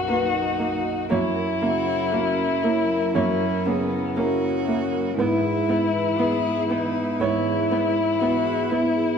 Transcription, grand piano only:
0, 0, Header, 1, 2, 480
1, 0, Start_track
1, 0, Tempo, 1013514
1, 524, Time_signature, 4, 2, 24, 8
1, 4345, End_track
2, 0, Start_track
2, 0, Title_t, "Grand piano"
2, 0, Program_c, 0, 0
2, 0, Control_c, 0, 64, 127
2, 0, Note_on_c, 0, 35, 48
2, 0, Note_on_c, 0, 42, 47
2, 0, Note_on_c, 0, 58, 43
2, 0, Note_on_c, 0, 66, 51
2, 0, Note_on_c, 0, 75, 81
2, 0, Note_on_c, 0, 76, 97
2, 41, Note_off_c, 0, 58, 0
2, 41, Note_on_c, 0, 58, 48
2, 44, Note_on_c, 0, 63, 42
2, 46, Note_off_c, 0, 66, 0
2, 46, Note_on_c, 0, 66, 48
2, 186, Note_off_c, 0, 42, 0
2, 264, Note_off_c, 0, 58, 0
2, 265, Note_off_c, 0, 63, 0
2, 266, Note_off_c, 0, 66, 0
2, 285, Note_on_c, 0, 58, 45
2, 504, Note_off_c, 0, 35, 0
2, 504, Note_off_c, 0, 75, 0
2, 524, Note_on_c, 0, 73, 92
2, 525, Note_off_c, 0, 58, 0
2, 529, Note_on_c, 0, 42, 61
2, 533, Note_off_c, 0, 76, 0
2, 533, Control_c, 0, 64, 0
2, 617, Control_c, 0, 64, 127
2, 769, Note_on_c, 0, 49, 47
2, 1008, Note_on_c, 0, 58, 50
2, 1013, Note_on_c, 0, 64, 49
2, 1013, Note_on_c, 0, 66, 51
2, 1151, Note_off_c, 0, 49, 0
2, 1229, Note_off_c, 0, 58, 0
2, 1231, Note_off_c, 0, 64, 0
2, 1231, Note_off_c, 0, 66, 0
2, 1252, Note_on_c, 0, 58, 50
2, 1471, Note_off_c, 0, 73, 0
2, 1473, Note_off_c, 0, 42, 0
2, 1492, Note_on_c, 0, 73, 89
2, 1493, Note_on_c, 0, 42, 53
2, 1638, Note_off_c, 0, 58, 0
2, 1716, Note_off_c, 0, 73, 0
2, 1734, Note_on_c, 0, 49, 44
2, 1740, Note_on_c, 0, 68, 71
2, 1958, Note_off_c, 0, 68, 0
2, 1977, Note_on_c, 0, 58, 42
2, 1977, Note_on_c, 0, 64, 42
2, 1978, Note_on_c, 0, 70, 68
2, 1979, Note_on_c, 0, 66, 52
2, 2114, Note_off_c, 0, 49, 0
2, 2193, Note_off_c, 0, 58, 0
2, 2193, Note_off_c, 0, 64, 0
2, 2194, Note_off_c, 0, 66, 0
2, 2216, Note_on_c, 0, 58, 49
2, 2432, Note_off_c, 0, 42, 0
2, 2434, Note_off_c, 0, 70, 0
2, 2450, Note_on_c, 0, 44, 66
2, 2452, Note_off_c, 0, 58, 0
2, 2456, Note_on_c, 0, 71, 84
2, 2457, Control_c, 0, 64, 0
2, 2523, Control_c, 0, 64, 127
2, 2690, Note_on_c, 0, 56, 49
2, 2929, Note_off_c, 0, 71, 0
2, 2934, Note_on_c, 0, 59, 45
2, 2936, Note_on_c, 0, 64, 48
2, 2936, Note_on_c, 0, 71, 55
2, 3072, Note_off_c, 0, 56, 0
2, 3151, Note_off_c, 0, 59, 0
2, 3152, Note_off_c, 0, 64, 0
2, 3152, Note_off_c, 0, 71, 0
2, 3172, Note_on_c, 0, 59, 52
2, 3387, Note_off_c, 0, 44, 0
2, 3408, Note_on_c, 0, 44, 53
2, 3414, Note_on_c, 0, 73, 95
2, 3551, Note_off_c, 0, 59, 0
2, 3650, Note_on_c, 0, 56, 45
2, 3889, Note_on_c, 0, 59, 45
2, 3890, Note_on_c, 0, 64, 46
2, 3892, Note_on_c, 0, 71, 50
2, 4029, Note_off_c, 0, 56, 0
2, 4105, Note_off_c, 0, 59, 0
2, 4105, Note_off_c, 0, 64, 0
2, 4107, Note_off_c, 0, 71, 0
2, 4127, Note_on_c, 0, 59, 53
2, 4341, Note_off_c, 0, 44, 0
2, 4344, Note_off_c, 0, 73, 0
2, 4345, Note_off_c, 0, 59, 0
2, 4345, End_track
0, 0, End_of_file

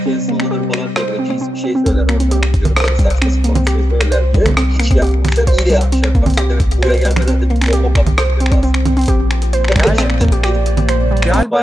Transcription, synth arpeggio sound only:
0, 0, Header, 1, 2, 480
1, 0, Start_track
1, 0, Key_signature, -3, "minor"
1, 0, Tempo, 451128
1, 62, Time_signature, 4, 2, 24, 8
1, 12163, End_track
2, 0, Start_track
2, 0, Title_t, "Synth arpeggio sound"
2, 0, Program_c, 0, 84
2, 62, Note_on_c, 0, 60, 79
2, 106, Note_off_c, 0, 60, 0
2, 302, Note_on_c, 0, 58, 78
2, 375, Note_off_c, 0, 58, 0
2, 422, Note_on_c, 0, 60, 71
2, 466, Note_off_c, 0, 60, 0
2, 542, Note_on_c, 0, 67, 95
2, 615, Note_off_c, 0, 67, 0
2, 1022, Note_on_c, 0, 72, 100
2, 1095, Note_off_c, 0, 72, 0
2, 1262, Note_on_c, 0, 60, 75
2, 1306, Note_off_c, 0, 60, 0
2, 1382, Note_on_c, 0, 60, 75
2, 1455, Note_off_c, 0, 60, 0
2, 1502, Note_on_c, 0, 60, 81
2, 1575, Note_off_c, 0, 60, 0
2, 1742, Note_on_c, 0, 60, 74
2, 1786, Note_off_c, 0, 60, 0
2, 1862, Note_on_c, 0, 60, 107
2, 1906, Note_off_c, 0, 60, 0
2, 1982, Note_on_c, 0, 60, 77
2, 2026, Note_off_c, 0, 60, 0
2, 2222, Note_on_c, 0, 58, 78
2, 2295, Note_off_c, 0, 58, 0
2, 2342, Note_on_c, 0, 60, 74
2, 2386, Note_off_c, 0, 60, 0
2, 2462, Note_on_c, 0, 67, 105
2, 2535, Note_off_c, 0, 67, 0
2, 2942, Note_on_c, 0, 72, 97
2, 3015, Note_off_c, 0, 72, 0
2, 3182, Note_on_c, 0, 55, 79
2, 3226, Note_off_c, 0, 55, 0
2, 3422, Note_on_c, 0, 60, 85
2, 3466, Note_off_c, 0, 60, 0
2, 3662, Note_on_c, 0, 58, 76
2, 3735, Note_off_c, 0, 58, 0
2, 3782, Note_on_c, 0, 60, 83
2, 3826, Note_off_c, 0, 60, 0
2, 3902, Note_on_c, 0, 67, 104
2, 3975, Note_off_c, 0, 67, 0
2, 4382, Note_on_c, 0, 72, 101
2, 4455, Note_off_c, 0, 72, 0
2, 4622, Note_on_c, 0, 55, 77
2, 4666, Note_off_c, 0, 55, 0
2, 4862, Note_on_c, 0, 60, 82
2, 4906, Note_off_c, 0, 60, 0
2, 5102, Note_on_c, 0, 58, 81
2, 5176, Note_off_c, 0, 58, 0
2, 5222, Note_on_c, 0, 60, 76
2, 5266, Note_off_c, 0, 60, 0
2, 5342, Note_on_c, 0, 67, 107
2, 5415, Note_off_c, 0, 67, 0
2, 5822, Note_on_c, 0, 72, 103
2, 5895, Note_off_c, 0, 72, 0
2, 6062, Note_on_c, 0, 55, 81
2, 6106, Note_off_c, 0, 55, 0
2, 6302, Note_on_c, 0, 60, 83
2, 6346, Note_off_c, 0, 60, 0
2, 6542, Note_on_c, 0, 58, 76
2, 6615, Note_off_c, 0, 58, 0
2, 6662, Note_on_c, 0, 60, 76
2, 6706, Note_off_c, 0, 60, 0
2, 6782, Note_on_c, 0, 67, 100
2, 6855, Note_off_c, 0, 67, 0
2, 7262, Note_on_c, 0, 72, 103
2, 7335, Note_off_c, 0, 72, 0
2, 7502, Note_on_c, 0, 55, 73
2, 7546, Note_off_c, 0, 55, 0
2, 7742, Note_on_c, 0, 60, 79
2, 7786, Note_off_c, 0, 60, 0
2, 7982, Note_on_c, 0, 58, 82
2, 8055, Note_off_c, 0, 58, 0
2, 8102, Note_on_c, 0, 60, 76
2, 8146, Note_off_c, 0, 60, 0
2, 8222, Note_on_c, 0, 67, 107
2, 8295, Note_off_c, 0, 67, 0
2, 8702, Note_on_c, 0, 72, 97
2, 8775, Note_off_c, 0, 72, 0
2, 8942, Note_on_c, 0, 60, 80
2, 8986, Note_off_c, 0, 60, 0
2, 9063, Note_on_c, 0, 60, 76
2, 9136, Note_off_c, 0, 60, 0
2, 9182, Note_on_c, 0, 60, 85
2, 9256, Note_off_c, 0, 60, 0
2, 9422, Note_on_c, 0, 60, 77
2, 9466, Note_off_c, 0, 60, 0
2, 9542, Note_on_c, 0, 60, 110
2, 9586, Note_off_c, 0, 60, 0
2, 9662, Note_on_c, 0, 67, 98
2, 9735, Note_off_c, 0, 67, 0
2, 10142, Note_on_c, 0, 72, 100
2, 10215, Note_off_c, 0, 72, 0
2, 10382, Note_on_c, 0, 55, 79
2, 10426, Note_off_c, 0, 55, 0
2, 10622, Note_on_c, 0, 60, 83
2, 10666, Note_off_c, 0, 60, 0
2, 10862, Note_on_c, 0, 58, 79
2, 10935, Note_off_c, 0, 58, 0
2, 10982, Note_on_c, 0, 67, 79
2, 11026, Note_off_c, 0, 67, 0
2, 11102, Note_on_c, 0, 67, 105
2, 11175, Note_off_c, 0, 67, 0
2, 11582, Note_on_c, 0, 72, 100
2, 11655, Note_off_c, 0, 72, 0
2, 11822, Note_on_c, 0, 55, 80
2, 11866, Note_off_c, 0, 55, 0
2, 12062, Note_on_c, 0, 60, 84
2, 12106, Note_off_c, 0, 60, 0
2, 12163, End_track
0, 0, End_of_file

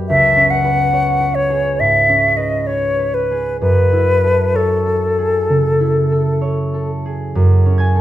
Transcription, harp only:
0, 0, Header, 1, 2, 480
1, 0, Start_track
1, 0, Key_signature, 3, "minor"
1, 0, Tempo, 832178
1, 48, Time_signature, 4, 2, 24, 8
1, 528, Tempo, 875912
1, 1488, Tempo, 943396
1, 3408, Tempo, 904977
1, 4237, End_track
2, 0, Start_track
2, 0, Title_t, "Harp"
2, 0, Program_c, 0, 46
2, 0, Note_on_c, 0, 42, 45
2, 0, Note_on_c, 0, 59, 37
2, 0, Note_on_c, 0, 66, 36
2, 0, Note_on_c, 0, 67, 35
2, 0, Note_on_c, 0, 71, 35
2, 0, Note_on_c, 0, 74, 40
2, 55, Note_on_c, 0, 37, 43
2, 66, Note_off_c, 0, 74, 0
2, 67, Note_off_c, 0, 42, 0
2, 67, Note_off_c, 0, 67, 0
2, 210, Note_on_c, 0, 61, 35
2, 362, Note_off_c, 0, 71, 0
2, 369, Note_on_c, 0, 71, 35
2, 537, Note_on_c, 0, 73, 36
2, 679, Note_off_c, 0, 71, 0
2, 686, Note_on_c, 0, 71, 35
2, 848, Note_on_c, 0, 68, 36
2, 1012, Note_on_c, 0, 44, 30
2, 1115, Note_off_c, 0, 66, 0
2, 1164, Note_off_c, 0, 61, 0
2, 1171, Note_on_c, 0, 61, 35
2, 1322, Note_off_c, 0, 71, 0
2, 1329, Note_on_c, 0, 71, 33
2, 1433, Note_off_c, 0, 59, 0
2, 1491, Note_off_c, 0, 73, 0
2, 1497, Note_on_c, 0, 73, 37
2, 1645, Note_off_c, 0, 71, 0
2, 1651, Note_on_c, 0, 71, 31
2, 1810, Note_off_c, 0, 68, 0
2, 1816, Note_on_c, 0, 68, 31
2, 1970, Note_on_c, 0, 42, 42
2, 1990, Note_off_c, 0, 37, 0
2, 1990, Note_off_c, 0, 71, 0
2, 1992, Note_off_c, 0, 44, 0
2, 2128, Note_on_c, 0, 64, 31
2, 2286, Note_on_c, 0, 69, 30
2, 2436, Note_off_c, 0, 73, 0
2, 2442, Note_on_c, 0, 73, 30
2, 2598, Note_off_c, 0, 69, 0
2, 2604, Note_on_c, 0, 69, 31
2, 2763, Note_off_c, 0, 68, 0
2, 2769, Note_on_c, 0, 68, 33
2, 2925, Note_on_c, 0, 49, 29
2, 3078, Note_off_c, 0, 64, 0
2, 3085, Note_on_c, 0, 64, 32
2, 3178, Note_off_c, 0, 61, 0
2, 3238, Note_off_c, 0, 69, 0
2, 3244, Note_on_c, 0, 69, 33
2, 3388, Note_off_c, 0, 73, 0
2, 3394, Note_on_c, 0, 73, 32
2, 3559, Note_off_c, 0, 69, 0
2, 3566, Note_on_c, 0, 69, 29
2, 3727, Note_off_c, 0, 68, 0
2, 3734, Note_on_c, 0, 68, 31
2, 3885, Note_off_c, 0, 42, 0
2, 3892, Note_on_c, 0, 42, 45
2, 3914, Note_off_c, 0, 64, 0
2, 3915, Note_off_c, 0, 49, 0
2, 4053, Note_on_c, 0, 61, 37
2, 4117, Note_on_c, 0, 92, 65
2, 4127, Note_on_c, 0, 80, 52
2, 4204, Note_off_c, 0, 69, 0
2, 4210, Note_on_c, 0, 69, 36
2, 4237, Note_off_c, 0, 42, 0
2, 4237, Note_off_c, 0, 61, 0
2, 4237, Note_off_c, 0, 68, 0
2, 4237, Note_off_c, 0, 69, 0
2, 4237, Note_off_c, 0, 73, 0
2, 4237, Note_off_c, 0, 80, 0
2, 4237, Note_off_c, 0, 92, 0
2, 4237, End_track
0, 0, End_of_file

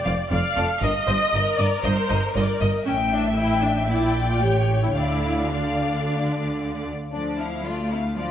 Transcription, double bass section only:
0, 0, Header, 1, 2, 480
1, 0, Start_track
1, 0, Key_signature, -1, "minor"
1, 0, Tempo, 511945
1, 768, Time_signature, 4, 2, 24, 8
1, 3650, Tempo, 540054
1, 6530, Tempo, 519931
1, 7614, End_track
2, 0, Start_track
2, 0, Title_t, "Double bass section"
2, 0, Program_c, 0, 48
2, 59, Note_on_c, 0, 29, 72
2, 134, Note_off_c, 0, 29, 0
2, 301, Note_on_c, 0, 29, 65
2, 376, Note_off_c, 0, 29, 0
2, 531, Note_on_c, 0, 29, 64
2, 606, Note_off_c, 0, 29, 0
2, 768, Note_on_c, 0, 31, 81
2, 843, Note_off_c, 0, 31, 0
2, 1010, Note_on_c, 0, 31, 60
2, 1085, Note_off_c, 0, 31, 0
2, 1249, Note_on_c, 0, 31, 64
2, 1324, Note_off_c, 0, 31, 0
2, 1485, Note_on_c, 0, 31, 57
2, 1560, Note_off_c, 0, 31, 0
2, 1728, Note_on_c, 0, 31, 69
2, 1803, Note_off_c, 0, 31, 0
2, 1974, Note_on_c, 0, 31, 63
2, 2049, Note_off_c, 0, 31, 0
2, 2209, Note_on_c, 0, 31, 67
2, 2284, Note_off_c, 0, 31, 0
2, 2445, Note_on_c, 0, 31, 58
2, 2520, Note_off_c, 0, 31, 0
2, 2686, Note_on_c, 0, 33, 68
2, 3615, Note_off_c, 0, 33, 0
2, 3647, Note_on_c, 0, 34, 59
2, 4117, Note_off_c, 0, 34, 0
2, 4122, Note_on_c, 0, 33, 53
2, 4590, Note_on_c, 0, 38, 59
2, 4597, Note_off_c, 0, 33, 0
2, 6313, Note_off_c, 0, 38, 0
2, 6537, Note_on_c, 0, 38, 42
2, 7614, Note_off_c, 0, 38, 0
2, 7614, End_track
0, 0, End_of_file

